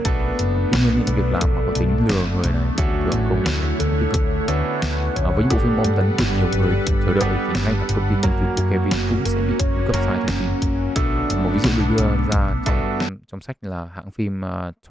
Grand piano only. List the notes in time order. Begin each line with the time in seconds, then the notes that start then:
0.05 A3 B3 D4 F#4 A4
2.78 A3 C#4 D4 F#4 A4
4.48 A3 C#4 D4 F#4 A4
5.50 G3 B3 D4 G4 F#5
7.21 G3 B3 D4 G4 F#5
8.23 F#3 A#3 C#4 F#4 A#4
9.94 F#3 A#3 C#4 F#4 A#4
10.96 A3 B3 D4 F#4 A4
12.66 A3 B3 D4 F#4 A4